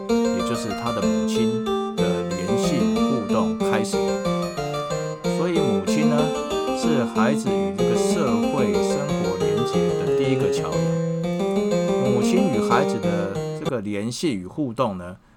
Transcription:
0.09 1.01 A#3 medium
0.09 0.24 A#4 medium
0.25 0.39 C5 medium
0.40 0.55 D5 medium
0.55 0.70 D#5 medium
0.71 0.86 F5 loud
0.86 1.02 D5 medium
1.02 1.95 A3 medium
1.02 1.22 C5 medium
1.35 1.55 A4 medium
1.66 1.86 G4 medium
1.98 2.45 F3 medium
1.98 2.18 A4 medium
2.31 2.51 C5 medium
2.48 2.63 G3 medium
2.63 2.79 F3 medium
2.63 2.84 D#5 loud
2.80 2.95 A3 medium
2.96 3.16 A#3 medium
2.96 3.90 D5 medium
3.29 3.49 A3 medium
3.60 3.81 G3 medium
3.93 4.13 G3 medium
3.93 4.09 A#4 medium
4.08 4.24 C5 medium
4.25 4.45 F3 medium
4.25 4.41 D5 medium
4.42 4.58 D#5 medium
4.57 4.78 D3 medium
4.57 4.74 F5 medium
4.74 4.90 D5 medium
4.90 5.11 D#3 soft
4.90 5.11 C5 medium
5.24 5.44 F3 medium
5.24 5.44 A#4 medium
5.56 5.76 G3 medium
5.56 5.75 A4 medium
5.87 6.03 A3 medium
5.87 6.07 C5 medium
6.03 6.19 A#3 medium
6.18 6.34 C4 medium
6.18 6.39 A4 medium
6.35 6.51 D4 medium
6.50 6.67 D#4 medium
6.50 6.71 G4 medium
6.67 6.83 C4 medium
6.83 7.03 A#3 medium
6.83 7.75 F4 medium
7.15 7.35 A3 medium
7.47 7.66 G3 medium
7.79 7.94 F3 medium
7.79 8.72 G#4 medium
7.95 8.10 G3 medium
8.11 8.26 G#3 medium
8.27 8.42 A#3 medium
8.43 8.58 C4 medium
8.58 8.74 G#3 medium
8.74 8.94 G3 medium
8.74 8.90 A#4 medium
8.90 9.06 C5 medium
9.09 9.29 F3 medium
9.09 9.24 C#5 medium
9.24 9.40 A#4 medium
9.40 9.61 D#3 medium
9.40 9.56 G#4 medium
9.57 9.73 G4 medium
9.73 9.90 F3 medium
9.73 10.70 G#4 medium
9.89 10.06 D#3 soft
10.07 10.23 C#3 medium
10.24 10.40 C3 medium
10.41 10.56 C#3 medium
10.57 10.73 D#3 medium
10.72 11.21 E3 medium
10.72 11.69 C5 medium
11.24 11.40 F3 medium
11.40 11.56 G3 medium
11.56 11.72 G#3 medium
11.71 11.88 F3 medium
11.71 12.66 C5 medium
11.88 12.04 G3 medium
12.05 12.21 G#3 medium
12.22 12.37 A#3 medium
12.37 12.53 C4 medium
12.53 12.69 G#3 medium
12.71 12.90 G3 medium
12.71 13.64 A#4 medium
13.03 13.23 F3 medium
13.35 13.55 D#3 medium
13.66 13.69 E3 medium

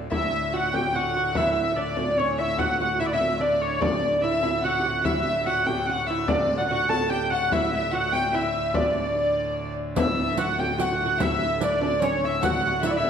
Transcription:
0.10 5.02 D2 medium
0.10 5.02 A2 medium
0.10 0.53 E4 medium
0.10 0.20 E5 medium
0.10 0.56 E5 medium
0.10 frame drum medium
0.31 0.54 E5 medium
0.31 frame drum soft
0.53 0.74 F#4 medium
0.53 0.74 F#5 medium
0.53 0.75 F#5 medium
0.53 frame drum soft
0.73 0.95 G4 medium
0.73 0.96 G5 medium
0.73 0.95 G5 medium
0.73 frame drum medium
0.94 1.14 F#4 medium
0.94 1.34 F#5 medium
0.94 1.36 F#5 medium
1.15 1.36 F#4 medium
1.15 frame drum soft
1.35 1.77 E4 medium
1.35 1.54 E5 medium
1.35 1.77 E5 medium
1.35 frame drum medium
1.55 1.78 E5 medium
1.55 frame drum soft
1.76 1.97 D4 medium
1.76 1.97 D5 medium
1.76 2.20 D5 medium
1.76 frame drum soft
1.97 2.17 D4 medium
1.97 2.18 D5 medium
1.97 frame drum medium
2.18 2.40 C#4 medium
2.18 2.38 C#5 medium
2.18 2.39 C#5 medium
2.38 2.59 E4 medium
2.38 2.60 E5 medium
2.38 2.59 E5 medium
2.38 frame drum soft
2.58 2.80 F#4 medium
2.58 2.78 F#5 medium
2.58 2.80 F#5 medium
2.58 frame drum medium
2.78 3.00 F#4 medium
2.78 2.98 F#5 medium
2.78 2.99 F#5 medium
2.78 frame drum soft
2.99 3.13 E4 medium
2.99 3.06 E5 medium
2.99 frame drum soft
3.06 3.13 D5 medium
3.13 3.40 E4 medium
3.13 3.41 E5 medium
3.13 3.39 E5 medium
3.21 frame drum medium
3.40 3.80 D4 medium
3.40 3.78 D5 medium
3.40 3.61 D5 medium
3.61 3.82 C#5 medium
3.61 frame drum soft
3.80 4.23 D4 medium
3.80 4.22 D5 medium
3.80 4.21 D5 medium
3.80 frame drum medium
4.22 4.42 E4 medium
4.22 4.63 E5 loud
4.22 4.60 E5 medium
4.43 4.64 E4 medium
4.43 frame drum medium
4.61 5.01 F#5 medium
4.61 5.05 F#5 medium
4.65 4.80 F#4 medium
4.79 4.85 G4 medium
4.86 5.05 F#4 medium
5.04 9.97 D2 medium
5.04 9.96 A2 medium
5.04 5.46 E4 medium
5.04 5.23 E5 medium
5.04 5.46 E5 medium
5.04 frame drum medium
5.24 5.44 E5 medium
5.24 frame drum soft
5.45 5.68 F#4 medium
5.45 5.65 F#5 medium
5.45 5.67 F#5 loud
5.45 frame drum soft
5.66 5.89 G4 medium
5.66 5.87 G5 medium
5.66 frame drum medium
5.86 6.10 F#4 medium
5.86 6.08 F#5 medium
5.86 6.07 F#5 loud
6.06 6.28 E4 medium
6.06 6.29 E5 medium
6.06 6.28 E5 medium
6.06 frame drum soft
6.28 6.60 D4 medium
6.28 6.61 D5 medium
6.28 6.59 D5 medium
6.28 frame drum loud
6.57 6.70 F#4 medium
6.57 6.68 F#5 medium
6.57 6.69 F#5 medium
6.68 6.91 F#4 medium
6.68 6.89 F#5 loud
6.68 6.89 F#5 medium
6.68 frame drum soft
6.89 7.10 A4 medium
6.89 7.10 A5 medium
6.89 7.09 A5 loud
6.89 frame drum medium
7.10 7.32 G4 medium
7.10 7.30 G5 loud
7.10 7.30 G5 medium
7.30 7.52 F#4 medium
7.30 7.52 F#5 loud
7.30 7.54 F#5 medium
7.30 frame drum soft
7.52 7.72 E4 medium
7.52 7.74 E5 medium
7.52 7.72 E5 medium
7.52 frame drum medium
7.72 7.93 E4 medium
7.72 7.93 E5 medium
7.72 7.95 E5 medium
7.72 frame drum soft
7.91 8.34 F#4 medium
7.91 8.12 F#5 medium
7.91 8.13 F#5 loud
7.91 frame drum soft
8.12 8.32 G5 loud
8.12 8.35 G5 medium
8.12 frame drum medium
8.33 8.75 E4 medium
8.33 8.76 E5 medium
8.33 8.74 E5 loud
8.54 frame drum soft
8.74 9.73 D4 medium
8.74 9.77 D5 medium
8.74 9.73 D5 medium
8.74 frame drum medium
8.95 frame drum soft
9.56 frame drum soft
9.96 13.09 D2 medium
9.96 13.09 A2 medium
9.96 10.38 E4 medium
9.96 10.16 E5 medium
9.96 10.38 E5 medium
9.96 riq medium
9.96 frame drum loud
10.16 10.39 E5 medium
10.16 frame drum soft
10.37 10.59 F#4 medium
10.37 10.79 F#5 medium
10.37 10.59 F#5 medium
10.37 riq medium
10.37 frame drum soft
10.58 10.80 G4 medium
10.58 10.80 G5 medium
10.58 frame drum medium
10.78 10.92 F#4 medium
10.78 10.98 F#5 medium
10.78 11.21 F#5 medium
10.78 riq medium
10.93 11.04 F#4 medium
10.99 11.20 F#5 medium
10.99 frame drum soft
11.06 11.19 F#4 medium
11.18 11.58 E4 medium
11.18 11.60 E5 medium
11.18 11.63 E5 medium
11.18 riq medium
11.18 frame drum medium
11.41 frame drum soft
11.61 11.82 D4 medium
11.61 11.80 D5 medium
11.61 12.03 D5 medium
11.61 riq medium
11.80 12.03 D4 medium
11.80 12.01 D5 medium
11.80 frame drum medium
11.99 12.23 C#4 medium
11.99 12.40 C#5 medium
11.99 12.25 C#5 loud
11.99 riq medium
12.23 12.43 E4 medium
12.23 12.43 E5 loud
12.23 frame drum soft
12.41 12.64 F#4 medium
12.41 12.80 F#5 medium
12.41 12.86 F#5 medium
12.41 riq medium
12.41 frame drum medium
12.64 12.82 F#4 medium
12.64 frame drum soft
12.81 12.86 F#4 medium
12.81 12.95 E5 medium
12.81 riq medium
12.81 frame drum soft
12.86 12.99 E4 medium
12.86 12.91 E5 loud
12.90 12.97 D5 medium
12.96 13.09 E4 medium
12.96 13.09 E5 medium
13.05 frame drum medium

